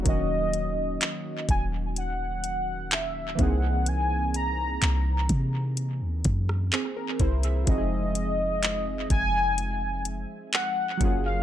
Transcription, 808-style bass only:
\new Staff \with { instrumentName = "808-style bass" } { \clef bass \time 4/4 \key f \phrygian \tempo 4 = 63 ees,,4 r8 ees,,2 c,8~ | c,4 c,8 c8. dis,16 ges,8 r8 c,8 | f,,4. f,,4~ f,,16 r8. ges,,8 | }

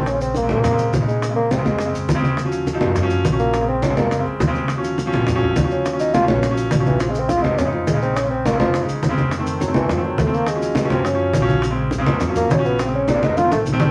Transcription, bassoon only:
\new Staff \with { instrumentName = "Bassoon" } { \time 4/4 \key bes \minor \tempo 4 = 207 des'8 c'8 bes8 bes4. r8 aes8~ | aes8 bes8 c'8 aes4 r4. | r2. r8 bes8~ | bes8 c'8 des'8 bes4 r4. |
r2. r8 des'8~ | des'8 ees'8 f'8 des'4 r4 e8 | \tuplet 3/2 { f8 aes8 c'8 } f'8 ees'8 des'8 f8 aes8 c'8 | des'8 c'8 bes8 f4 r4. |
r4 ges8 e8 f8 ges8 a8 bes8 | aes4. c'8 des'2 | r2 r8 bes8 des'8 ces'8 | c'8 des'8 d'8 ees'8 f'8 a8 r4 | }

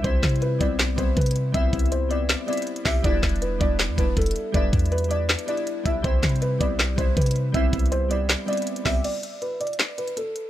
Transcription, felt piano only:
\new Staff \with { instrumentName = "Felt piano" } { \time 4/4 \key c \lydian \tempo 4 = 160 c''4 b'8 d''4 c''8 b'4 | e''4 c''8 d''4 d''4 e''8 | d''4 b'8 d''4 b'8 a'4 | d''4 b'8 d''4 d''4 e''8 |
c''4 b'8 d''4 c''8 b'4 | e''4 c''8 d''4 d''4 e''8 | d''4 b'8 d''4 b'8 a'4 | }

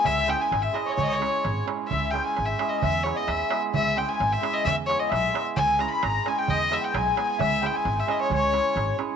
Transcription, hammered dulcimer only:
\new Staff \with { instrumentName = "Hammered dulcimer" } { \time 2/4 \tempo 4 = 131 r8 <gis cis' e' gis'>8 r8 <gis cis' e' gis'>8 | r8 <gis cis' e' gis'>8 r8 <gis cis' e' gis'>8 | r8 <gis cis' e' gis'>8 r8 <gis cis' e' gis'>8 | r8 <gis b e' gis'>8 r8 <gis b e' gis'>8 |
r8 <gis cis' e' gis'>8 r8 <gis cis' e' gis'>8 | r8 <gis b e' gis'>8 r8 <gis b e' gis'>8 | r8 <gis cis' e' gis'>8 r8 <gis cis' e' gis'>8 | r8 <gis b e' gis'>8 r8 <gis b e' gis'>8 |
r8 <gis cis' e' gis'>8 r8 <gis cis' e' gis'>8 | r8 <gis cis' e' gis'>8 r8 <gis cis' e' gis'>8 | }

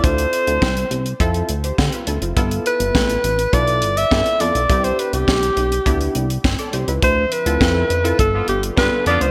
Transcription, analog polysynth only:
\new Staff \with { instrumentName = "Analog polysynth" } { \time 4/4 \key d \dorian \tempo 4 = 103 << { r2 r8. <g' c''>8 <f' b'>16 <e' a'>16 <c' f'>16~ | <c' f'>16 r2. r8. | r2. r16 <a' d''>16 <g' c''>16 <e' b'>16~ | <e' b'>16 r2. r8. | } \\ { <c' e' f' a'>4 r4 <c' e' f' a'>8 r4. | <b e' f' a'>4~ <b e' f' a'>16 r8. <b e' f' a'>8. r16 <b e' f' a'>16 r16 <b e' f' a'>16 r16 | <b d' e' g'>4~ <b d' e' g'>16 r8. <b d' e' g'>8. r4 r16 | r8. <c' e' f' a'>8. r16 <c' e' f' a'>16 r4 <b d' f' a'>8. r16 | } >> }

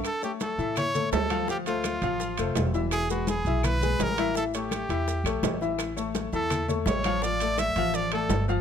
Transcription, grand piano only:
\new Staff \with { instrumentName = "Grand piano" } { \time 4/4 \key a \phrygian \tempo 4 = 167 r8 <a a' cis''>4 <e e' e''>4 <a a' cis''>4 <f f' f''>8 | <f f' f''>8 <a a' c''>4 <f f' f''>4 <a a' c''>4 <e e' e''>8~ | <e e' e''>8 <gis gis' b'>4 <e e' e''>4 <gis gis' b'>4 <e e' e''>8 | <e e' e''>8 <a a' cis''>4 <e e' e''>4 <a a' cis''>4 <e e' e''>8~ |
<e e' e''>8 <a a' cis''>4 <e e' e''>4 <a a' cis''>4 <f f' f''>8 | <f f' f''>8 <a a' d''>4 <f f' f''>4 <a a' d''>4 <f f' f''>8 | }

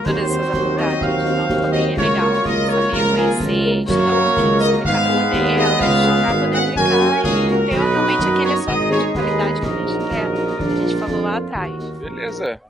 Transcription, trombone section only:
\new Staff \with { instrumentName = "Trombone section" } { \time 2/4 \key bes \minor \tempo 4 = 125 << { c'2~ | c'2 | bes2~ | bes2 |
\key ees \minor bes2 | ces'2~ | ces'2 | bes2 |
dis'2 | ees'4 ees'4 | ees'2 | d'4. r8 |
r2 | } \\ { ges2~ | ges2~ | ges2 | f2 |
ges2 | aes2~ | aes2 | ges2 |
fis2 | aes4 aes4 | ges2 | f4. r8 |
r2 | } >> }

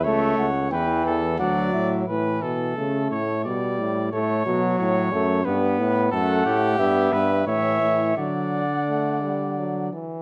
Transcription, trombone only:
\new Staff \with { instrumentName = "Trombone" } { \clef bass \time 3/4 \key a \dorian \tempo 4 = 88 a8 r8 e4 fis4 | e4 a4 g4 | a8 fis4 a8 b4 | \key d \major a4 b4 e4 |
fis8 r8 a8 g8 fis8 e8 | }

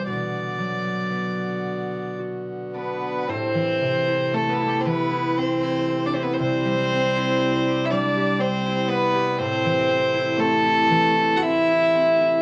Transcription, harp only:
\new Staff \with { instrumentName = "Harp" } { \time 3/4 \key a \dorian \tempo 4 = 58 b,8 fis8 b4 fis'8 d'8 | a,16 e16 c16 e'16 a16 e'16 e16 e'16 c'16 e'16 c'16 e'16 | c16 g16 c'16 e'8 g'16 g16 g'8 e'8 g'16 | a,16 e16 c'16 e'16 c'16 e'16 e16 e'16 c'16 e'16 c'16 e'16 | }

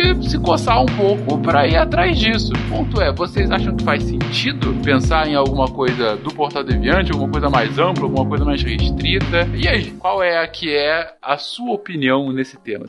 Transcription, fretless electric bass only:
\new Staff \with { instrumentName = "Fretless electric bass" } { \clef bass \time 4/4 \key bes \minor \tempo 4 = 72 r16 bes,,16 aes,16 bes,,16 bes,8. aes,16 r16 bes,,8 aes,,8. f,16 r16 | r16 bes,,16 aes,16 bes,,16 bes,8. aes,16 r8 bes,,16 r4 r16 | r16 des,16 aes,16 des,16 des8. aes,16 r16 des,8 aes,,8. aes,16 r16 | }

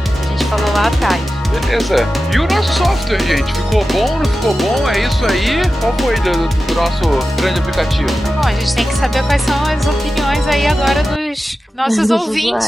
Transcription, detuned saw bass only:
\new Staff \with { instrumentName = "Detuned saw bass" } { \clef bass \time 4/4 \key fis \mixolydian \tempo 4 = 172 cis,1~ | cis,8 gis,,4. e,4. cis,8 | fis,,1~ | fis,,8 cis,4. fis,,4. fis,,8 |
fis,,1~ | fis,,8 cis,4. fis,,8 cis,4. | b,,1~ | b,,8 fis,,4. b,,4. b,,8 | }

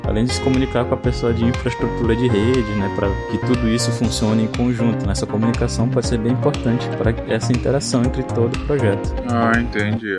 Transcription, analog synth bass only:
\new Staff \with { instrumentName = "Analog synth bass" } { \clef bass \time 4/4 \key c \minor \tempo 4 = 120 f,,8 f,16 f,16 f,,16 f,,16 f,8 f,,8 f,16 f,16 f,,8 ges,,8~ | ges,,8 ges,16 ges,16 ges,,16 ges,,16 ges,8 bes,,8 bes,16 bes,16 bes,,8 bes,8 | c,8 c8 c,8 c8 c,8 c16 c16 c,8 c8 | bes,,8 bes,8 bes,,8 bes,8 bes,,8 bes,16 bes,16 bes,,8 bes,8 |
aes,,8 aes,8 aes,,8 aes,8 aes,,8 aes,16 aes,16 aes,,8 aes,8 | }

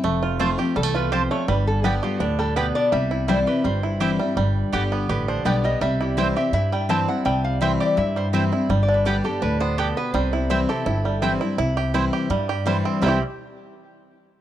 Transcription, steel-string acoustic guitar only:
\new Staff \with { instrumentName = "Steel-string acoustic guitar" } { \time 4/4 \key c \major \tempo 4 = 166 << { r4 <f a c' f'>8 <c' f'>8 r2 | r4 <d g b g'>8 <b g'>8 r2 | r4 <e g c' e'>8 <c' e'>8 r4 <e g c' e'>8 <c' e'>8 | r4 <d g b g'>4 r4 <d g b g'>8 <b g'>8 |
r4 <e g c' e'>8 <c' e'>8 r4 <e g c' e'>8 <c' e'>8 | r4 <e g c' e'>4 r4 <e g c' e'>8 <c' e'>8 | r4 <d g b g'>8 <b g'>8 r2 | r4 <e g c' e'>8 <c' e'>8 r4 <e g c' e'>8 <c' e'>8 |
r4 <e g c' e'>4 r4 <e g c' e'>4 | <c e g c' e'>8 r2. r8 | } \\ { f,2 e,4 f,4 | g,2 a,4 b,4 | c2 g,2 | g,2 d2 |
c2 g,2 | c2 g,2 | g,2 a,4 b,4 | c2 g,2 |
c2 g,2 | r1 | } >> }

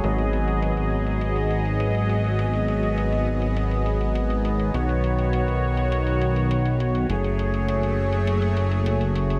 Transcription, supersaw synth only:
\new Staff \with { instrumentName = "Supersaw synth" } { \time 4/4 \key gis \phrygian \tempo 4 = 102 << { <fis gis' dis''>1~ | <fis gis' dis''>1 | <dis fis' cis''>1 | <fis gis' cis''>1 | } \\ { b1~ | b1~ | b1 | a1 | } >> }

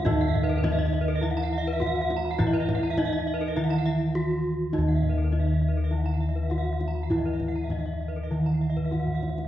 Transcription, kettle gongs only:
<<
  \new Staff \with { instrumentName = "Kettle gongs" } { \time 4/4 \tempo 4 = 103 << { r4 fes'8 r4. fes'8 r8 | r4 fes'8 r4. fes'8 r8 | r4 fes'8 r4. fes'8 r8 | r4 fes'8 r4. fes'8 r8 | } \\ { ees'2. r4 | fes'2. r4 | ees'2. r4 | fes'2. r4 | } >> }
  \new Staff \with { instrumentName = "Kettle gongs" } { \clef bass \time 4/4 << { ees4 r2. | r2 ees2~ | ees4 r2. | r2 ees2 | } \\ { ees,1~ | ees,2 r2 | ees,1~ | ees,2 r2 | } >> }
>>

